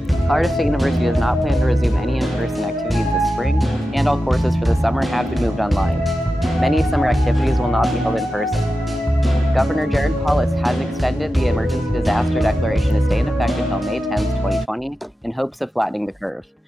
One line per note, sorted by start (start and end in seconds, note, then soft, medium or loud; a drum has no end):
0.07 0.53 E1 medium
0.07 2.16 D#3 medium
0.07 2.15 E3 medium
0.07 0.44 E3 medium
0.07 0.45 G#3 medium
0.07 2.16 B3 medium
0.07 0.45 B3 medium
0.07 kick loud
0.07 closed hi-hat medium
0.11 0.17 F#4 soft
0.11 0.74 E5 loud
0.18 2.21 G#4 medium
0.43 0.80 G#3 soft
0.43 0.80 B3 soft
0.43 0.79 D#4 medium
0.43 closed hi-hat medium
0.64 0.76 G#1 medium
0.74 0.84 E5 medium
0.79 1.08 E2 medium
0.79 1.15 E3 medium
0.79 1.15 G#3 medium
0.79 1.15 B3 medium
0.79 1.13 D#4 medium
0.79 1.51 D#5 medium
0.79 snare medium
0.79 closed hi-hat medium
1.14 1.43 E1 medium
1.14 1.50 G#3 soft
1.14 1.51 B3 soft
1.14 1.50 D#4 medium
1.14 kick medium
1.14 closed hi-hat medium
1.50 1.78 C#2 medium
1.50 1.85 E3 medium
1.50 1.85 G#3 medium
1.50 1.85 B3 medium
1.50 1.83 D#4 medium
1.50 2.09 B4 medium
1.50 kick medium
1.50 closed hi-hat medium
1.84 2.41 B1 medium
1.84 2.21 B3 soft
1.84 2.20 D#4 medium
1.84 kick medium
1.84 closed hi-hat medium
1.88 2.20 G#3 soft
2.08 2.25 C#5 medium
2.19 2.90 E3 soft
2.19 2.55 E3 medium
2.19 2.55 G#3 medium
2.19 2.90 B3 soft
2.19 2.56 B3 medium
2.19 2.90 D#4 soft
2.19 2.54 D#4 medium
2.19 2.91 G#4 soft
2.19 snare loud
2.19 closed hi-hat medium
2.23 2.78 D#5 medium
2.55 2.89 G#3 soft
2.55 2.91 B3 soft
2.55 2.90 D#4 soft
2.55 closed hi-hat medium
2.77 2.91 E5 medium
2.88 3.34 A1 loud
2.88 3.25 A2 medium
2.88 3.25 G#3 medium
2.88 5.67 A3 medium
2.88 3.25 C#4 medium
2.88 5.68 C#4 medium
2.88 5.67 E4 medium
2.88 3.24 E4 medium
2.88 closed hi-hat medium
2.94 5.69 G#3 medium
2.94 3.58 G#5 loud
3.25 3.60 G#3 soft
3.25 3.61 C#4 soft
3.25 3.60 E4 soft
3.25 closed hi-hat medium
3.45 3.57 C#2 medium
3.60 3.95 A2 medium
3.60 3.89 A2 medium
3.60 3.96 G#3 medium
3.60 3.96 C#4 medium
3.60 3.94 E4 medium
3.60 snare medium
3.60 closed hi-hat medium
3.96 4.24 A1 medium
3.96 4.29 G#3 soft
3.96 4.31 C#4 medium
3.96 4.31 E4 medium
3.96 4.29 B5 medium
3.96 closed hi-hat medium
4.29 4.59 E2 medium
4.29 4.65 A2 medium
4.29 4.66 G#3 medium
4.29 4.66 C#4 medium
4.29 4.64 E4 medium
4.29 4.64 A5 medium
4.29 kick medium
4.29 closed hi-hat medium
4.65 5.22 D#2 medium
4.65 4.99 G#3 soft
4.65 4.99 C#4 medium
4.65 5.01 E4 medium
4.65 4.84 G#5 medium
4.65 kick medium
4.65 closed hi-hat medium
4.87 5.01 F#5 medium
4.99 5.35 A2 medium
4.99 5.36 G#3 medium
4.99 5.35 C#4 medium
4.99 5.33 E4 medium
4.99 5.34 E5 medium
4.99 snare medium
4.99 closed hi-hat medium
5.34 5.69 G#3 soft
5.34 5.71 C#4 soft
5.34 5.70 E4 medium
5.34 5.69 D#5 medium
5.34 kick medium
5.34 closed hi-hat medium
5.70 6.15 E1 medium
5.70 8.49 D#3 medium
5.70 6.06 E3 medium
5.70 8.48 E3 medium
5.70 6.06 G#3 medium
5.70 6.05 B3 medium
5.70 8.49 B3 medium
5.70 6.45 E5 loud
5.70 kick loud
5.70 closed hi-hat medium
5.75 8.50 G#4 medium
6.06 6.40 G#3 soft
6.06 6.40 B3 soft
6.06 closed hi-hat medium
6.26 6.38 G#1 medium
6.40 6.69 E2 medium
6.40 6.76 E3 medium
6.40 6.76 G#3 medium
6.40 6.76 B3 medium
6.40 6.74 D#4 medium
6.40 7.16 F#5 medium
6.40 snare medium
6.40 closed hi-hat medium
6.75 7.05 E1 medium
6.75 7.10 G#3 soft
6.75 7.12 B3 soft
6.75 7.11 D#4 medium
6.75 kick medium
6.75 closed hi-hat medium
7.10 7.40 C#2 medium
7.10 7.46 E3 medium
7.10 7.47 G#3 medium
7.10 7.47 B3 medium
7.10 7.45 D#4 medium
7.10 kick medium
7.10 closed hi-hat medium
7.14 7.51 G#5 loud
7.33 snare soft
7.46 8.03 B1 medium
7.46 7.81 G#3 soft
7.46 7.82 B3 soft
7.46 7.82 D#4 soft
7.46 8.56 F#5 loud
7.46 kick medium
7.46 closed hi-hat medium
7.81 8.17 E3 medium
7.81 8.18 G#3 medium
7.81 8.18 B3 medium
7.81 8.15 D#4 medium
7.81 snare loud
7.81 closed hi-hat medium
8.17 8.51 G#3 soft
8.17 8.53 B3 soft
8.17 8.52 D#4 soft
8.17 closed hi-hat medium
8.51 8.96 A1 medium
8.51 8.87 A2 medium
8.51 11.29 E3 medium
8.51 11.30 G#3 medium
8.51 8.88 G#3 medium
8.51 8.87 C#4 medium
8.51 11.31 C#4 medium
8.51 8.85 E4 medium
8.51 9.61 E5 loud
8.51 closed hi-hat medium
8.56 11.32 G#4 medium
8.87 9.23 G#3 soft
8.87 9.23 C#4 soft
8.87 9.22 E4 medium
8.87 closed hi-hat medium
9.07 9.60 C#2 medium
9.22 9.58 A2 medium
9.22 9.59 G#3 medium
9.22 9.58 C#4 medium
9.22 9.56 E4 medium
9.22 snare medium
9.22 closed hi-hat medium
9.57 9.86 G#2 medium
9.57 9.93 G#3 soft
9.57 9.94 C#4 soft
9.57 9.93 E4 soft
9.57 11.00 C#5 medium
9.57 closed hi-hat medium
9.93 10.22 G#1 medium
9.93 10.29 G#3 soft
9.93 10.28 C#4 medium
9.93 10.27 E4 medium
9.93 kick medium
9.93 closed hi-hat medium
10.27 10.85 E2 medium
10.27 10.64 C#4 soft
10.27 10.64 E4 soft
10.27 kick medium
10.27 closed hi-hat medium
10.31 10.64 G#3 soft
10.64 10.99 A2 medium
10.64 11.00 G#3 medium
10.64 10.99 C#4 medium
10.64 10.97 E4 medium
10.64 snare loud
10.64 closed hi-hat medium
10.98 11.33 G#3 soft
10.98 11.35 C#4 soft
10.98 11.34 E4 soft
10.98 kick medium
10.98 closed hi-hat medium
11.33 11.78 E1 medium
11.33 14.12 E3 medium
11.33 11.69 E3 medium
11.33 11.70 G#3 medium
11.33 14.12 B3 medium
11.33 11.69 B3 medium
11.33 14.13 D#4 medium
11.33 11.67 D#4 medium
11.33 kick loud
11.33 closed hi-hat medium
11.37 14.14 G#4 medium
11.37 12.09 B4 medium
11.69 12.04 G#3 soft
11.69 12.05 B3 soft
11.69 12.04 D#4 medium
11.69 closed hi-hat medium
11.89 12.02 G#1 medium
12.04 12.33 E2 loud
12.04 12.40 E3 medium
12.04 12.40 G#3 medium
12.04 12.41 B3 medium
12.04 12.39 D#4 medium
12.04 12.44 D#5 medium
12.04 snare medium
12.04 closed hi-hat medium
12.40 12.69 E1 medium
12.40 12.74 G#3 soft
12.40 12.75 B3 soft
12.40 12.75 D#4 soft
12.40 12.77 C#5 medium
12.40 kick medium
12.40 closed hi-hat medium
12.74 13.04 C#2 medium
12.74 13.10 E3 medium
12.74 13.11 G#3 medium
12.74 13.11 B3 medium
12.74 13.09 D#4 medium
12.74 kick medium
12.74 closed hi-hat medium
12.79 13.15 B4 medium
13.10 13.67 B1 medium
13.10 13.45 G#3 soft
13.10 13.46 B3 soft
13.10 13.46 D#4 medium
13.10 13.50 C#5 medium
13.10 kick medium
13.10 closed hi-hat medium
13.45 13.81 E3 medium
13.45 13.81 G#3 medium
13.45 13.82 B3 medium
13.45 13.80 D#4 medium
13.45 14.20 D#5 medium
13.45 snare loud
13.45 closed hi-hat loud
13.81 14.16 G#3 soft
13.81 14.17 B3 soft
13.81 14.16 D#4 soft
13.81 closed hi-hat medium
14.15 14.60 B1 medium
14.15 14.51 B2 medium
14.15 14.66 F#3 medium
14.15 14.52 F#3 medium
14.15 14.51 A3 medium
14.15 14.66 B3 medium
14.15 14.49 E4 medium
14.15 14.66 E4 medium
14.15 14.66 E5 loud
14.15 closed hi-hat medium
14.20 14.66 A4 medium
14.51 14.66 F#3 soft
14.51 14.66 A3 soft
14.51 14.66 E4 soft
14.51 closed hi-hat medium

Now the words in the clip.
Colorado State University does not plan to resume any in person activities this spring, and all courses for the summer have been moved online. Many summer activities will not be held in person. Governor Jared Polis has extended the emergency disaster declaration to stay in effect until May 10, 2020, in hopes of flattening the curve.